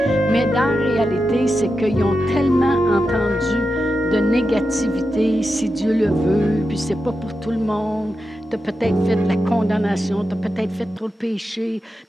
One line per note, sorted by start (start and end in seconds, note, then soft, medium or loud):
0.05 1.90 G#1 soft
0.05 0.54 C5 medium
0.35 0.86 A#3 soft
0.52 0.98 A#4 medium
0.67 1.17 G#4 soft
0.98 1.49 A#3 soft
0.98 1.64 G#4 medium
1.29 1.81 C4 soft
1.61 1.94 A#3 soft
1.93 3.02 F#1 soft
1.93 2.51 F#4 soft
2.29 2.91 A#3 soft
2.49 3.06 F4 soft
2.68 3.02 F4 soft
2.68 3.02 A#4 soft
3.05 6.11 A#1 soft
3.05 5.10 A#4 soft
3.41 3.98 C4 soft
3.76 4.32 D#4 soft
4.11 4.66 C4 soft
4.45 5.00 C#4 soft
4.78 5.33 C4 soft
5.13 5.68 D#4 soft
5.47 5.82 C#4 soft
5.81 6.15 D#4 soft
6.04 8.85 D#2 soft
6.04 8.87 A#3 soft
6.09 8.86 C#4 soft
6.09 8.89 F#4 soft
6.13 8.90 A#4 soft
8.84 10.97 F#2 soft
8.84 10.97 G#3 soft
8.88 10.97 C#4 soft
8.88 10.97 F#4 soft
8.92 10.97 A#4 soft